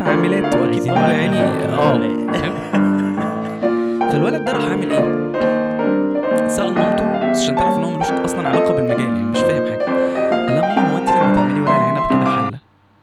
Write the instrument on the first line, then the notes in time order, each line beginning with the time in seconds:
grand piano
0.05 D2 F4 A#4 D5
0.44 F5
0.51 F3 A#3 D4 F4 A#4 D5
0.88 F5
0.95 D#2 D#3 G3 A#3 A#4 D#5 G5
1.32 D#5
1.39 F2 D#3 F#3 A3 D5
1.77 C5
1.83 A#2 D4 F4 A#4
2.28 A1 A2
2.73 G1 G2
3.17 A1 A2
3.62 A#2 F4 D5
4.01 A#4 G5
4.08 D3 F3 A#3
4.46 A#4 F5
4.52 D2
4.90 D#5
4.97 D3 F3 A#3 F4 D5
5.34 D#4 C5
5.40 D#2
5.79 D4 A#4
5.85 G3 C4
6.15 D5
6.23 D#4 C5
6.31 D#2
6.60 F4 D5
6.75 D#1 D#2 G4 D#5
7.14 F5
7.21 E2 G4 E5
7.57 C#5 A5
7.64 G3 A#3 C#4
8.01 A#4 G5
8.08 F2
8.45 F5
8.53 F3 A3 C4 A4 D#5
8.89 F4 D5
8.97 A#2
9.34 D#4 C5
9.42 F3 A#3
9.80 D5
9.87 F2 C5
10.01 D5
10.15 G4 D#5
10.30 F3 A#3 F5
10.48 D#5
10.63 G5
10.70 F5
10.76 C2 C3 A#4 G5
11.07 C5 A5
11.20 G1 G2
11.37 D5 A#5
11.66 E3 G3 A#3 E5 C6
11.97 E5 C6
12.10 C2 C3
12.26 F5 D6